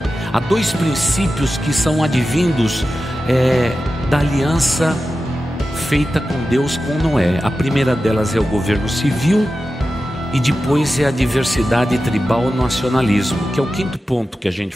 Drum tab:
CC |x-x-x-x-x-x-x-x-|x-x-x-x-x-x-x-x-|x---------------|----------------|
HH |----------------|----------------|----o---o---o---|o---o---o---o---|
SD |----o----o--o---|----o-------o---|-o--o--o----o---|----o-------o---|
BD |o-----ooo-o-----|o-----ooo-o-----|o-o-----o-------|o-o-----o-------|

CC |----------------|
HH |o---o---o---o---|
SD |----o-------o---|
BD |o-o-----o-------|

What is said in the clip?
Há dois princípios que são advindos é, da aliança feita com Deus com Noé. A primeira delas é o governo civil e depois é a diversidade tribal nacionalismo, que é o quinto ponto que a gente